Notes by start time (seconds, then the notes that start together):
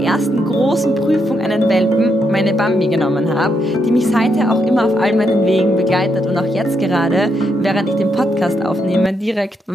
Already playing: E4
0.07 G#3 D4
0.38 E3
0.53 C#5
0.84 G#4
1.14 E4
1.46 E5
1.61 A3 C#5
1.92 E4 B4
2.22 D3
2.37 B4
2.67 F#4
2.98 D4
3.29 B4
3.44 E3 G#4
3.74 B3 F#4
4.05 A3
4.21 F#5
4.51 C#5
4.82 A4
5.13 E5
5.28 E4 C#5
5.59 E4 B4
5.89 C#3
6.35 E4
6.65 C#4
6.95 G#4
7.10 G#3 E4
7.41 G#3 D4
7.71 E3
7.87 C#5
8.18 G#4
8.48 E4
8.79 E5
8.94 A3 C#5